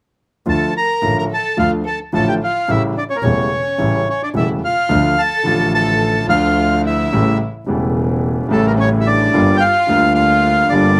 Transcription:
0.46 0.69 D2 soft
0.46 0.70 D2 medium
0.46 0.70 D3 medium
0.46 0.70 F3 soft
0.46 0.70 A3 soft
0.46 0.70 F4 soft
0.46 0.74 A5 medium
0.51 0.75 A4 soft
0.77 1.15 A#4 soft
0.77 1.17 A#5 medium
1.02 1.26 A1 soft
1.02 1.26 A1 medium
1.02 1.25 A2 soft
1.02 1.26 D3 soft
1.02 1.26 F3 soft
1.02 1.26 A3 soft
1.02 1.26 F4 soft
1.18 1.24 A#4 medium
1.18 1.24 A#5 medium
1.32 1.57 A4 soft
1.32 1.58 A5 medium
1.57 1.81 D2 medium
1.57 1.81 D3 soft
1.57 1.81 F3 soft
1.57 1.81 A3 soft
1.57 1.81 F4 soft
1.57 1.72 F4 soft
1.57 1.71 F5 medium
1.87 1.99 A4 soft
1.87 1.99 A5 medium
2.13 2.37 A1 medium
2.13 2.36 A2 medium
2.13 2.36 D3 soft
2.13 2.36 F3 soft
2.13 2.36 A3 soft
2.13 2.36 F4 medium
2.13 2.27 A4 medium
2.13 2.28 A5 medium
2.27 2.33 G4 soft
2.27 2.34 G5 medium
2.41 2.67 F4 soft
2.41 2.71 F5 medium
2.68 2.92 A1 medium
2.68 2.92 A2 medium
2.68 2.92 C#3 soft
2.68 2.92 G3 soft
2.68 2.92 A3 soft
2.68 2.92 E4 medium
2.68 2.82 E4 soft
2.68 2.83 E5 medium
2.97 3.03 D4 soft
2.97 3.04 D5 medium
3.10 3.17 C#4 soft
3.10 3.17 C#5 medium
3.16 3.23 A#3 soft
3.16 3.24 A#4 soft
3.22 3.47 E1 medium
3.22 3.48 E1 medium
3.22 3.48 E2 medium
3.22 3.48 C#3 soft
3.22 3.48 G3 soft
3.22 3.48 A3 soft
3.22 4.07 C#4 soft
3.22 3.48 E4 soft
3.22 4.08 C#5 soft
3.78 4.03 A1 medium
3.78 4.03 A2 medium
3.78 4.02 C#3 soft
3.78 4.03 G3 soft
3.78 4.02 A3 soft
3.78 4.03 E4 soft
4.09 4.21 C#4 soft
4.09 4.22 C#5 soft
4.23 4.29 D4 soft
4.23 4.29 D5 soft
4.34 4.58 E1 soft
4.34 4.59 E1 medium
4.34 4.59 E2 soft
4.34 4.58 C#3 soft
4.34 4.58 G3 soft
4.34 4.58 A3 soft
4.34 4.58 E4 soft
4.34 4.49 E5 soft
4.39 4.51 E4 soft
4.64 5.16 F4 soft
4.64 5.21 F5 medium
4.89 5.14 D2 medium
4.89 5.15 D2 medium
4.89 5.14 D3 medium
4.89 5.14 F3 soft
4.89 5.14 A3 soft
4.89 5.14 F4 medium
5.19 5.71 A4 medium
5.19 5.73 A5 medium
5.43 6.25 A1 medium
5.43 6.26 A1 medium
5.43 6.25 A2 medium
5.43 6.24 D3 soft
5.43 6.25 F3 soft
5.43 6.26 A3 soft
5.43 6.26 F4 medium
5.74 6.26 A4 medium
5.74 6.26 A5 medium
6.29 7.09 D2 medium
6.29 7.09 D3 medium
6.29 7.09 F3 soft
6.29 7.09 A3 soft
6.29 6.81 F4 medium
6.29 7.10 F4 medium
6.29 6.81 F5 medium
6.84 7.37 E4 soft
6.84 7.38 E5 medium
7.13 7.36 A1 medium
7.13 7.37 A1 medium
7.13 7.36 A2 medium
7.13 7.37 C#3 medium
7.13 7.37 G3 medium
7.13 7.37 A3 soft
7.13 7.37 E4 medium
7.67 8.47 E1 medium
7.67 8.48 E2 medium
7.67 8.47 C#3 soft
7.67 8.47 G3 soft
7.67 8.48 A3 soft
7.67 8.48 E4 medium
8.49 9.30 A1 medium
8.49 9.31 A1 medium
8.49 9.30 A2 medium
8.49 9.29 C#3 medium
8.49 9.30 G3 medium
8.49 9.31 A3 medium
8.49 8.65 A3 soft
8.49 9.31 E4 medium
8.49 8.66 A4 medium
8.67 8.73 A#3 medium
8.67 8.73 A#4 medium
8.77 8.87 C#4 medium
8.77 8.89 C#5 medium
9.01 9.07 E4 soft
9.01 9.08 E5 soft
9.07 9.52 D4 medium
9.07 9.57 D5 medium
9.34 9.58 G1 medium
9.34 9.58 G2 medium
9.34 9.58 D3 medium
9.34 9.58 G3 medium
9.34 9.58 A#3 medium
9.34 9.58 F4 medium
9.55 10.12 F4 medium
9.55 9.62 G4 soft
9.55 9.63 G5 medium
9.60 10.13 F5 medium
9.87 10.68 D2 medium
9.87 10.69 D2 medium
9.87 9.88 D3 medium
9.87 10.68 D3 medium
9.87 10.68 G3 soft
9.87 10.68 A#3 soft
9.87 10.69 F4 medium
10.14 10.67 F4 medium
10.14 10.73 F5 medium
10.70 11.00 G1 medium
10.70 11.00 G2 medium
10.70 11.00 D3 medium
10.70 11.00 G3 soft
10.70 11.00 A#3 soft
10.70 11.00 D4 medium
10.70 11.00 D5 medium
10.75 11.00 F4 medium

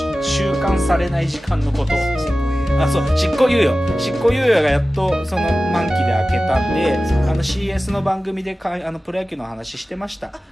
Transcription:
0.00 0.11 D#2 medium
0.00 0.16 D#3 medium
0.00 0.16 D#5 medium
0.13 1.34 C#3 medium
0.13 1.34 C#5 medium
0.13 muted upright bass stroke soft
0.13 ride soft
0.27 0.66 C#2 medium
0.27 ride medium
0.53 snare medium
0.67 1.07 B1 medium
0.67 0.91 F3 medium
0.67 0.91 A#3 medium
0.67 0.91 D#4 medium
0.67 0.91 G#4 medium
0.67 0.91 C#5 medium
0.67 hi-hat pedal medium
0.67 ride medium
1.07 1.32 C#2 medium
1.07 ride medium
1.21 snare soft
1.33 muted upright bass stroke soft
1.33 snare soft
1.47 1.87 G#1 medium
1.47 hi-hat pedal medium
1.47 ride medium
1.60 snare soft
1.74 snare soft
1.87 2.27 A#1 medium
1.87 2.16 F3 medium
1.87 2.17 F5 loud
1.87 ride medium
2.15 2.30 D#3 medium
2.15 2.32 D#5 medium
2.27 2.67 B1 medium
2.27 2.68 C#3 medium
2.27 2.68 C#5 medium
2.27 hi-hat pedal soft
2.27 ride medium
2.67 3.07 C#2 medium
2.67 3.09 C#3 medium
2.67 3.11 C#5 loud
2.67 ride medium
3.07 3.33 D#2 medium
3.07 3.36 D#3 medium
3.07 3.37 D#5 medium
3.07 hi-hat pedal medium
3.07 ride medium
3.33 4.54 C#3 medium
3.33 4.55 C#5 medium
3.33 muted upright bass stroke soft
3.33 snare medium
3.33 ride medium
3.49 3.87 F2 medium
3.87 4.27 A#2 medium
3.87 4.49 F#3 medium
3.87 4.49 F4 medium
3.87 4.50 A#4 medium
3.87 4.49 B4 medium
3.87 4.50 D#5 medium
3.87 hi-hat pedal medium
3.87 ride medium
4.14 snare soft
4.14 ride soft
4.28 4.67 G#2 medium
4.28 ride medium
4.42 snare soft
4.54 snare soft
4.54 ride soft
4.68 5.08 C#2 medium
4.68 hi-hat pedal medium
4.68 ride medium
4.94 ride soft
5.08 5.48 D#2 medium
5.08 5.22 D#3 medium
5.08 5.23 D#5 medium
5.08 ride medium
5.37 5.87 G#3 medium
5.37 5.86 G#5 loud
5.48 5.87 F2 medium
5.48 6.09 B3 medium
5.48 6.10 F4 medium
5.48 6.09 F#4 medium
5.48 6.10 A#4 medium
5.48 6.10 D#5 medium
5.48 hi-hat pedal soft
5.48 ride medium
5.74 snare soft
5.74 ride soft
5.88 6.27 F#2 medium
5.88 6.27 F#3 medium
5.88 6.27 F#5 medium
5.88 ride medium
6.28 6.67 F2 medium
6.28 6.54 F#3 medium
6.28 6.54 F#5 medium
6.28 hi-hat pedal medium
6.28 ride medium
6.54 7.32 G#3 medium
6.54 7.32 G#5 medium
6.54 kick medium
6.54 crash medium
6.68 7.08 D#2 medium
6.68 7.07 F3 medium
6.68 7.08 A#3 medium
6.68 7.08 D#4 medium
6.68 7.08 G#4 medium
6.68 7.08 C#5 medium
6.94 ride soft
7.09 7.48 C#2 medium
7.09 7.32 F#3 medium
7.09 7.33 B3 medium
7.09 7.33 F4 medium
7.09 7.33 A#4 medium
7.09 7.33 D#5 medium
7.09 hi-hat pedal medium
7.09 ride medium
7.35 ride soft
7.49 7.88 B1 medium
7.49 snare soft
7.49 ride medium
7.75 kick medium
7.89 8.10 F#1 medium
7.89 hi-hat pedal medium
7.89 ride medium

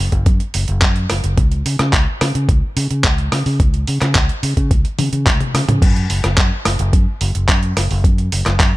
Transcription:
0.00 0.10 F#1 loud
0.12 0.24 F#1 loud
0.12 kick medium
0.12 closed hi-hat medium
0.26 0.38 F#2 medium
0.26 kick loud
0.26 closed hi-hat medium
0.40 closed hi-hat soft
0.54 0.66 F#1 loud
0.54 open hi-hat loud
0.68 0.80 F#1 medium
0.68 closed hi-hat medium
0.82 1.06 F#2 medium
0.82 kick loud
0.82 clap loud
0.82 closed hi-hat medium
0.96 closed hi-hat soft
1.10 1.22 F#1 medium
1.10 cross-stick medium
1.10 open hi-hat loud
1.24 1.36 F#1 medium
1.24 closed hi-hat medium
1.38 1.61 C#2 loud
1.38 kick loud
1.38 closed hi-hat medium
1.51 closed hi-hat soft
1.66 1.77 C#3 medium
1.66 open hi-hat loud
1.79 1.91 C#3 loud
1.79 cross-stick medium
1.79 closed hi-hat medium
1.93 2.05 C#2 loud
1.93 kick loud
1.93 clap loud
1.93 closed hi-hat medium
2.21 2.33 C#3 loud
2.21 cross-stick medium
2.21 open hi-hat loud
2.35 2.47 C#3 loud
2.35 closed hi-hat medium
2.49 2.60 C#2 medium
2.49 kick loud
2.49 closed hi-hat medium
2.77 2.88 C#3 loud
2.77 open hi-hat loud
2.91 3.02 C#3 medium
2.91 closed hi-hat medium
3.04 3.28 C#2 medium
3.04 kick loud
3.04 clap loud
3.04 closed hi-hat medium
3.18 closed hi-hat soft
3.32 3.44 C#3 medium
3.32 cross-stick medium
3.32 open hi-hat loud
3.46 3.58 C#3 medium
3.46 open hi-hat medium
3.60 3.83 C#2 medium
3.60 kick loud
3.60 closed hi-hat medium
3.74 closed hi-hat soft
3.87 4.00 C#3 medium
3.87 open hi-hat loud
4.01 4.13 C#3 loud
4.01 cross-stick medium
4.01 clap soft
4.01 closed hi-hat medium
4.15 4.27 C#2 loud
4.15 kick loud
4.15 clap loud
4.15 closed hi-hat medium
4.29 closed hi-hat soft
4.43 4.55 C#3 loud
4.43 open hi-hat loud
4.57 4.69 C#3 loud
4.57 kick medium
4.57 closed hi-hat medium
4.71 4.83 C#2 medium
4.71 kick loud
4.71 closed hi-hat medium
4.85 closed hi-hat soft
4.99 5.11 C#3 loud
4.99 open hi-hat loud
4.99 high tom medium
5.13 5.28 C#3 medium
5.13 closed hi-hat medium
5.26 5.38 C#2 medium
5.26 kick loud
5.26 clap loud
5.26 closed hi-hat medium
5.26 mid tom medium
5.40 closed hi-hat soft
5.40 mid tom medium
5.54 5.66 C#3 loud
5.54 cross-stick medium
5.54 open hi-hat loud
5.68 5.80 C#3 medium
5.68 closed hi-hat medium
5.68 mid tom medium
5.82 6.06 F#2 medium
5.82 kick loud
5.82 closed hi-hat medium
5.82 crash medium
5.96 closed hi-hat soft
6.10 6.22 F#1 medium
6.10 open hi-hat loud
6.24 6.36 F#1 loud
6.24 cross-stick medium
6.24 closed hi-hat medium
6.38 6.49 F#2 loud
6.38 kick loud
6.38 clap loud
6.38 closed hi-hat medium
6.65 6.77 F#1 loud
6.65 cross-stick medium
6.65 open hi-hat loud
6.79 6.91 F#1 loud
6.79 closed hi-hat medium
6.93 7.05 F#2 medium
6.93 kick loud
6.93 closed hi-hat medium
7.21 7.33 F#1 loud
7.21 open hi-hat loud
7.35 7.47 F#1 medium
7.35 closed hi-hat medium
7.49 7.72 F#2 medium
7.49 kick loud
7.49 clap loud
7.49 closed hi-hat medium
7.63 closed hi-hat soft
7.77 7.88 F#1 medium
7.77 cross-stick medium
7.77 open hi-hat loud
7.91 8.02 F#1 medium
7.91 open hi-hat medium
8.04 8.28 F#2 loud
8.04 kick loud
8.04 closed hi-hat medium
8.18 closed hi-hat soft
8.32 8.44 F#1 medium
8.32 open hi-hat loud
8.46 8.58 F#1 loud
8.46 cross-stick medium
8.46 clap soft
8.46 closed hi-hat medium
8.60 8.72 F#2 loud
8.60 kick loud
8.60 clap loud
8.60 closed hi-hat medium

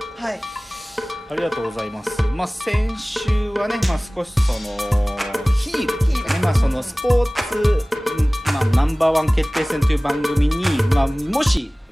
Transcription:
0.01 high agogo medium
0.43 high agogo medium
0.56 low woodblock medium
0.71 high agogo medium
0.98 cross-stick medium
1.10 high agogo medium
1.38 cross-stick medium
1.52 cross-stick medium
1.52 high agogo medium
1.64 low woodblock medium
1.79 high agogo medium
2.07 cross-stick medium
2.19 kick loud
2.19 cross-stick loud
2.19 high agogo medium
2.60 high agogo medium
2.74 kick medium
2.74 low woodblock medium
2.89 high agogo medium
3.16 cross-stick medium
3.28 kick loud
3.28 high agogo medium
3.56 cross-stick medium
3.70 cross-stick medium
3.70 high agogo medium
3.83 kick loud
3.83 snare medium
4.37 kick loud
4.37 crash loud
4.37 high agogo medium
4.37 shaker medium
4.52 shaker medium
4.64 shaker medium
4.79 high agogo medium
4.79 shaker loud
4.92 kick medium
4.92 low woodblock medium
4.92 shaker medium
5.07 high agogo medium
5.07 shaker medium
5.19 clap medium
5.19 shaker soft
5.34 cross-stick loud
5.34 shaker medium
5.46 kick loud
5.46 high agogo medium
5.46 shaker medium
5.61 shaker medium
5.74 cross-stick loud
5.74 shaker medium
5.88 cross-stick loud
5.88 high agogo medium
5.88 shaker medium
6.00 kick medium
6.00 shaker medium
6.15 high agogo medium
6.15 shaker medium
6.28 clap loud
6.28 mid tom medium
6.28 open hi-hat medium
6.28 shaker soft
6.43 cross-stick loud
6.43 mid tom medium
6.43 shaker medium
6.55 kick loud
6.55 high agogo medium
6.55 shaker medium
6.71 shaker medium
6.82 shaker medium
6.97 high agogo medium
6.97 shaker loud
7.10 kick medium
7.10 low woodblock medium
7.10 shaker medium
7.25 high agogo medium
7.25 shaker medium
7.37 clap medium
7.37 shaker soft
7.52 cross-stick medium
7.52 shaker medium
7.64 kick loud
7.64 high agogo medium
7.64 shaker medium
7.79 shaker medium
7.92 cross-stick loud
7.92 shaker medium
8.06 cross-stick medium
8.06 high agogo medium
8.06 shaker medium
8.18 kick medium
8.18 shaker medium
8.33 high agogo medium
8.33 shaker medium
8.46 clap loud
8.46 mid tom medium
8.46 open hi-hat medium
8.46 shaker medium
8.61 cross-stick loud
8.61 mid tom loud
8.61 shaker medium
8.73 kick loud
8.73 high agogo medium
8.73 shaker medium
8.89 shaker medium
9.01 shaker medium
9.15 high agogo medium
9.15 shaker loud
9.28 kick medium
9.28 low woodblock medium
9.28 shaker medium
9.43 high agogo medium
9.43 shaker medium
9.55 clap medium
9.55 shaker soft
9.70 cross-stick medium
9.70 shaker medium
9.82 kick loud
9.82 high agogo medium
9.82 shaker medium
9.97 shaker medium
10.09 cross-stick loud
10.09 shaker medium
10.24 cross-stick loud
10.24 high agogo medium
10.24 shaker medium
10.36 kick medium
10.36 shaker medium
10.51 high agogo loud
10.51 shaker medium
10.64 clap loud
10.64 mid tom medium
10.64 open hi-hat medium
10.64 shaker soft
10.79 cross-stick loud
10.79 mid tom loud
10.79 shaker medium
10.91 kick loud
10.91 cross-stick loud
10.91 high agogo medium
10.91 shaker medium
11.07 shaker medium
11.19 shaker medium
11.33 high agogo medium
11.33 shaker loud
11.46 kick medium
11.46 low woodblock medium
11.46 shaker medium

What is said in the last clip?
はいありがとうございます。まあ、先週はね、まあ、少しそのヒールというかね、まあ、そうん。のスポーツ、うんまあ、ナンバーワン決定戦という番組に、まあ、もし